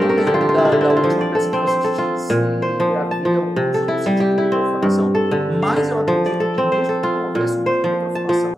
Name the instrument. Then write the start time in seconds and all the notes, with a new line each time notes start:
kora
Already playing: G2 C4 A4 C5 D5 E5
0.02 G4
0.09 A#4
0.18 A4
0.27 D3 G4
0.34 F4
0.41 G4
0.49 F4
0.58 E4
0.65 D4
0.72 D3 E4
0.81 C4
0.90 E4
0.97 F4
1.04 F3
1.21 D5
1.35 A4
1.53 C4
1.67 C5
1.84 A4
1.98 F4
2.30 A#2
2.62 C5
2.80 F3
3.11 A5
3.25 F3
3.56 C3
3.74 A4
3.88 E4
4.06 G3
4.20 G4
4.38 E4
4.52 C4
4.83 G2
5.15 A4
5.31 D3
5.62 F5
5.76 D3
6.08 F3
6.26 D5
6.40 A4
6.58 C4
6.72 C5
6.89 A4
7.03 F4
7.35 A#2
7.66 C5
7.84 F3
8.15 A5
8.29 F3